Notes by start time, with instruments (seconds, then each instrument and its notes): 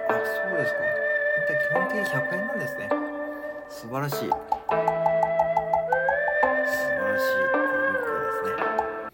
Already playing: koto D3
0.08 shamisen A3, shakuhachi D5
1.75 shamisen C4
2.91 shamisen D4
4.12 shamisen A3
4.71 koto E3, shamisen A3, shakuhachi E5
5.87 shakuhachi C5
6.06 shakuhachi C#5
6.19 shakuhachi D5
6.43 shamisen C4
6.97 shakuhachi C5
7.54 shamisen D4
8.07 shakuhachi A4
8.58 koto A2, shamisen A3, shakuhachi A4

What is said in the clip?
あ、そうですか。基本的に100円なんですね。素晴らしい。素晴らしいっていう目標ですね。